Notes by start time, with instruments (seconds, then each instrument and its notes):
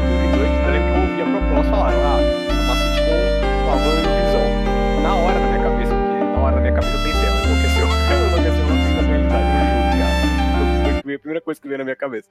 Already playing: analog synth bass C2, string quartet F3 C4 D4 A4, grand piano C4 D4 F4, violin C5
0.02 grand piano C4
0.33 grand piano D4
0.64 grand piano F4
0.95 grand piano D4
1.26 grand piano C4
1.41 analog synth bass A1
1.56 grand piano D4
1.87 grand piano F4, violin D5
2.19 grand piano D4
2.49 analog synth bass G1, string quartet G3, grand piano D4, violin E5
2.80 grand piano D5
2.97 violin D5
3.11 string quartet A#4, grand piano A#4
3.43 string quartet A#3, grand piano G4, violin C5
3.73 grand piano D4, violin E5
4.04 analog synth bass F1, grand piano G4, violin D5
4.34 grand piano A#4
4.66 grand piano G4, violin C5
4.97 grand piano D4
5.29 grand piano G4
5.60 grand piano A#4
5.91 grand piano G4
6.21 grand piano D4
6.36 analog synth bass D2
6.52 grand piano D5
6.82 analog synth bass D1, grand piano D5, violin E5
7.13 analog synth bass A#1, grand piano G4
7.43 analog synth bass D2, string quartet F3, grand piano C4, violin F5
7.76 grand piano A4
7.91 violin E5
8.08 grand piano F4
8.37 grand piano D4, violin D5
8.42 string quartet C4
8.49 string quartet A4
8.62 string quartet D4
8.68 grand piano C4, violin F5
8.99 analog synth bass C2, grand piano D4
9.30 grand piano F4, violin G5
9.61 grand piano D4
9.92 grand piano C4, violin A5
10.23 grand piano D4
10.39 violin G5
10.54 grand piano F4
10.85 grand piano D4, violin F5